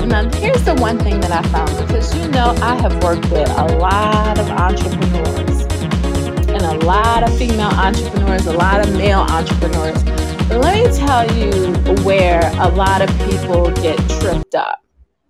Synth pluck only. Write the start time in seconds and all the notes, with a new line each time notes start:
0.10 E4 G#4 B4 E5
0.66 E4 G#4 B4 E5
1.11 E4 G#4 B4 E5
1.56 F#4 G#4 B4 F#5
1.89 E4 G#4 B4 E5
2.45 E4 G#4 B4 E5
2.90 E4 G#4 B4 E5
3.35 F#4 G#4 B4 F#5
3.68 F4 G#4 C#5 F5
4.24 F4 G#4 C#5 F5
4.69 F4 G#4 C#5 F5
5.14 F4 G#4 C#5 F5
5.48 C#4 F4 G#4 C#5
6.03 C#4 F4 G#4 C#5
6.48 D#4 F4 G#4 D#5
6.93 G#4 D#5 F5 G#5
7.27 A#3 D#4 F#4 A#4
7.83 A#3 D#4 F#4 A#4
8.27 A#3 D#4 F#4 A#4
8.72 C4 D#4 F#4 C5
9.06 D#4 F#4 A#4 D#5
9.62 D#4 F#4 A#4 D#5
10.07 D#4 F#4 A#4 D#5
10.51 F4 F#4 A#4 F5
10.85 C#4 F#4 A#4 C#5
11.41 C#4 F#4 A#4 C#5
11.86 C#4 F#4 A#4 C#5
12.30 D#4 F#4 A#4 D#5
12.64 F#4 A#4 C#5 F#5
13.20 F#4 A#4 C#5 F#5
13.65 F#4 A#4 C#5 F#5
14.10 D#4 F#4 A#4 D#5